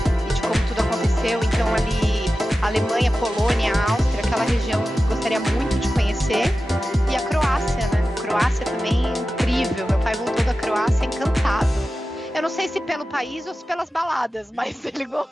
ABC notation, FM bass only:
X:1
M:4/4
L:1/16
Q:"Swing 16ths" 1/4=122
K:C
V:1 name="FM bass" clef=bass
F,,, z F,,, z F,,, z C,, z6 z F,,, F,,, | A,,, z A,,, z A,,, z G,, z6 z A,,, A,, | C,, z C,, z C,, z G,, z6 z C,, C,, | G,,, z G,,, z G,,, z F,, z6 z F,,, F,,, |
z16 | z12 z2 C,,2 | z16 |]